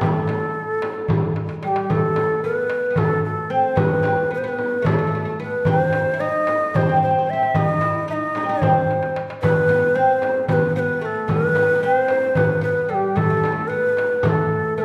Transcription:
0.01 A3 B4, frame drum, darbuka dum
0.06 A4
0.28 darbuka tek, frame drum
0.82 darbuka tek, frame drum
1.08 darbuka dum, frame drum
1.36 darbuka tek
1.49 darbuka ka
1.63 G3 A4, darbuka tek
1.68 G4
1.76 darbuka ka
1.90 A3 A4, frame drum, darbuka dum
2.16 darbuka tek, frame drum
2.44 B3 A#4
2.55 B4
2.70 darbuka tek
2.90 B3
2.96 A3 A4, darbuka dum, frame drum
3.25 A4
3.50 C4 C5
3.76 B3 B4, darbuka dum, frame drum
4.03 C4, darbuka tek, frame drum
4.31 B3 B4
4.38 C5
4.44 B3
4.48 B4
4.58 frame drum
4.82 A3 A4, darbuka dum
4.86 frame drum
4.92 A3
4.99 A3
5.07 A3
5.15 A3
5.25 A3
5.40 B3 B4
5.65 C4 B4, darbuka dum, frame drum
5.79 C5
5.93 darbuka tek, frame drum
6.14 E4
6.20 D#4 D#5
6.47 darbuka tek, frame drum
6.74 C4 C5, darbuka dum, frame drum
6.81 C4
6.89 C4
6.96 C4
7.02 C4 C5
7.10 C4
7.19 C4
7.27 C4 E5
7.33 C4
7.43 C4
7.55 D#4 D#5, darbuka dum, frame drum
7.81 E4, darbuka tek, frame drum
8.08 D#4 E5
8.13 D#5
8.35 D#4, darbuka tek, frame drum
8.43 C4
8.49 D#4
8.62 C4 C5, darbuka dum, frame drum
8.91 darbuka tek
9.03 darbuka ka
9.16 darbuka tek
9.30 darbuka ka
9.42 B3 B4, frame drum, darbuka dum
9.69 B3, darbuka tek, frame drum
9.95 C4 C5
10.22 darbuka tek, frame drum
10.48 B3 C5, darbuka dum, frame drum
10.53 B4
10.76 B3 B4 C5
11.01 A3 B4
11.05 A4
11.28 B3 B4, darbuka dum, frame drum
11.55 B3, darbuka tek, frame drum
11.75 D#4
11.83 C4 B4
11.96 C5
12.08 darbuka tek, frame drum
12.35 B3 B4, darbuka dum, frame drum
12.61 B3 B4
12.89 G3 A4
12.94 G4
13.16 A3 A4, frame drum, darbuka dum
13.22 A3
13.30 A3
13.37 A3
13.44 A3, darbuka tek, frame drum
13.52 A3
13.68 B3 B4
13.97 darbuka tek, frame drum
14.23 A3 B4, frame drum, darbuka dum
14.29 A4
14.77 A3 B4
14.81 A4

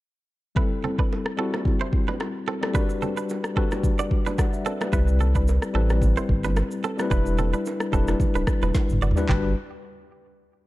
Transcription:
0.55 G3 C4 E4 A4 B4, kick, low conga
0.84 C4 A4, low conga
0.99 D4 B4, kick
1.13 high bongo
1.26 cross-stick
1.37 G3 C4 E4 F#4 A4
1.54 cross-stick, low bongo
1.65 kick, low conga
1.81 E4 C5, high bongo
1.93 kick
2.08 D4 B4, low bongo
2.20 cross-stick, high bongo
2.48 C4 A4, high bongo
2.61 G3 C4 E4 A4, cross-stick, low bongo
2.73 G3 D4 F#4 A#4 B4, kick, low conga, shaker
2.82 B4
2.90 shaker
3.02 C4 A4, low conga, shaker
3.17 D4 B4, shaker
3.29 high bongo, shaker
3.44 cross-stick, shaker
3.55 G3 C4 D4 F#4 A4 B4, kick
3.71 cross-stick, low bongo, shaker
3.83 kick, low conga, shaker
3.99 F#4 D5, high bongo, shaker
4.11 kick
4.26 D4 B4, low bongo, shaker
4.38 D5 F#5, kick, cross-stick, high bongo, shaker
4.53 E5, shaker
4.66 C4 A4 B4 D5, high bongo, shaker
4.81 G4 B4, cross-stick, low bongo, shaker
4.92 C2 G3 C4 E4 B4, kick, low conga, shaker
5.08 shaker
5.20 C4 A4, low conga, shaker
5.35 D4 B4, kick, shaker
5.48 high bongo, shaker
5.62 cross-stick, shaker
5.73 A1 G3 C4 E4 A4 B4
5.89 cross-stick, low bongo, shaker
6.02 kick, low conga, shaker
6.17 E4 C5, high bongo, shaker
6.29 G1, kick
6.44 D4 B4, low bongo, shaker
6.56 cross-stick, high bongo, shaker
6.71 shaker
6.84 C4 A4, high bongo, shaker
6.97 G3 C4 E4 B4, cross-stick, low bongo, shaker
7.10 E1 G3 D4 E4 B4, kick, low conga, shaker
7.26 shaker
7.38 C4 A4, low bongo, low conga, shaker
7.53 D4 B4, shaker
7.66 high bongo, shaker
7.80 cross-stick, shaker
7.92 E1 G3 C4 D4 E4 A4 B4, kick, shaker
8.08 cross-stick, low bongo, shaker
8.20 kick, low conga, shaker
8.35 D1 D4 B4, high bongo, shaker
8.47 kick, cross-stick, shaker
8.62 E1 D4 B4, low bongo, shaker
8.74 kick, snare, high bongo, shaker
8.89 G1, mid tom, shaker
9.02 F#1 F#4 D5, high bongo, shaker
9.11 floor tom
9.16 G3 D4 E4 B4, low bongo, shaker
9.29 G1 G3 D4 F#4 G4 B4, kick, clap, low conga

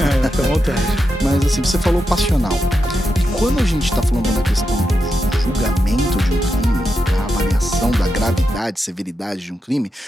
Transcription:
Already playing: F3 G#3
0.01 F1 F#3, closed hi-hat, shaker
0.11 F3 C5, kick, clap, closed hi-hat, shaker
0.22 F1 G#3, closed hi-hat, shaker
0.33 F1 F#3, open hi-hat
0.44 F1 F3 C5, closed hi-hat, shaker
0.55 G#3, kick, closed hi-hat, shaker
0.65 F1 F#3, closed hi-hat, shaker
0.77 F1 F3 G#4, open hi-hat
0.87 F1 G#3, closed hi-hat, shaker
0.98 F#3, kick, clap, closed hi-hat, shaker
1.08 F1 F3 C5, closed hi-hat, shaker
1.20 F1 G#3, open hi-hat
1.31 F2 F#3, closed hi-hat, shaker
1.42 F3 G#4, kick, closed hi-hat, shaker
1.53 F1 G#3, closed hi-hat, shaker
1.64 F1 F#3, open hi-hat
1.75 F1 F3, shaker
1.85 G#3 G#4, kick, clap, closed hi-hat, shaker
1.96 F1 F#3, closed hi-hat, shaker
2.07 F1 F3, open hi-hat
2.17 F1 G#3 G#4, closed hi-hat, shaker
2.29 F#3, kick, closed hi-hat, swell, shaker
2.39 F1 F3, closed hi-hat, shaker
2.51 F1 F4, open hi-hat
2.61 F1 F3, closed hi-hat, shaker
2.72 D#3, kick, clap, closed hi-hat, shaker
2.83 F1 F4, closed hi-hat, zap, shaker
2.94 F1 F#3, open hi-hat
3.04 F1 G#3, closed hi-hat, shaker
3.16 F3 C4 F4, kick, closed hi-hat, crash, shaker
3.26 F1 G#3, closed hi-hat, shaker
3.38 F1 F4, open hi-hat
3.48 F1 F3, closed hi-hat, shaker
3.59 G#3 F4, kick, clap, closed hi-hat, shaker
3.70 F1 F4, closed hi-hat, shaker
3.81 F1 F3, open hi-hat
3.92 F1 G#3 F4, closed hi-hat, shaker
4.02 F4, kick, closed hi-hat, shaker
4.14 F1 F3, closed hi-hat, shaker
4.25 F1 G#3 C4, open hi-hat
4.35 F1 F4, closed hi-hat, shaker
4.46 F3, kick, clap, closed hi-hat, shaker
4.57 F1 G#3 F4, closed hi-hat, shaker
4.68 F1 F4, open hi-hat
4.79 F2 F3, closed hi-hat, shaker
4.90 G#3 G#4, kick, closed hi-hat, shaker
5.01 F1 F4, closed hi-hat, shaker
5.11 F1 F3, open hi-hat
5.22 F1 G#3, closed hi-hat, shaker
5.33 F4 G#4, kick, clap, closed hi-hat, shaker
5.44 F1 F3, closed hi-hat, shaker
5.55 F1 G#3, open hi-hat
5.66 F1 F4 G#4, closed hi-hat, shaker
5.76 F3, kick, closed hi-hat, shaker
5.87 G#1 G#3, closed hi-hat, shaker
5.98 G#1 F4, open hi-hat
6.09 G#1 F3, closed hi-hat, shaker
6.19 G#3, kick, clap, closed hi-hat, shaker
6.31 G#1 F4 G#4, closed hi-hat, shaker
6.42 G#1 F3, open hi-hat
6.52 G#1 G#3, shaker
6.63 F4 A#4, kick, closed hi-hat, shaker
6.74 F1 F3, closed hi-hat, shaker
6.85 F1 G#3, open hi-hat
6.96 F1 F4, closed hi-hat, shaker
7.07 F3 A#4, kick, clap, closed hi-hat, shaker
7.18 F1 G#3, closed hi-hat, shaker
7.29 F1 F4, open hi-hat
7.40 F1 F3 A#4, closed hi-hat, shaker
7.51 G#3, kick, closed hi-hat, shaker
7.61 F1 F4, closed hi-hat, shaker
7.72 F1 F3 F4, open hi-hat
7.83 F1 G#3, closed hi-hat, shaker
7.94 F4, kick, clap, closed hi-hat, shaker
8.05 F1 F3 A#4, closed hi-hat, shaker
8.16 F1 G#3, open hi-hat
8.26 F2 F4, closed hi-hat, shaker
8.38 F3 C5, kick, closed hi-hat, shaker
8.48 F1 G#3, closed hi-hat, shaker

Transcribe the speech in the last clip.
Fica à vontade. Mas assim, você falou passional. E quando a gente tá falando na questão do, do julgamento de um crime, da avaliação da gravidade, severidade de um crime,